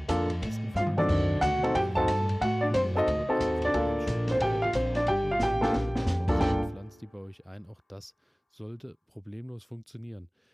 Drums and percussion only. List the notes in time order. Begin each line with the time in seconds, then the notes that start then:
0.09 kick, hi-hat pedal, ride
0.30 ride
0.42 kick, ride
0.76 hi-hat pedal, high tom
0.87 mid tom
0.98 mid tom
1.09 kick, crash
1.42 kick, hi-hat pedal, ride
1.64 ride
1.75 kick, ride
1.96 kick
2.08 kick, hi-hat pedal, ride
2.29 ride
2.41 kick, ride
2.74 kick, hi-hat pedal, ride
3.07 kick, ride
3.40 kick, hi-hat pedal, ride
3.62 ride
3.74 kick, ride
4.07 kick, hi-hat pedal, ride
4.28 snare, ride
4.40 kick, ride
4.73 kick, hi-hat pedal, ride
4.95 snare, ride
5.07 kick, ride
5.40 snare, hi-hat pedal
5.63 snare
5.73 snare
5.96 snare
6.07 snare, hi-hat pedal
6.28 kick, crash
6.40 kick, snare, crash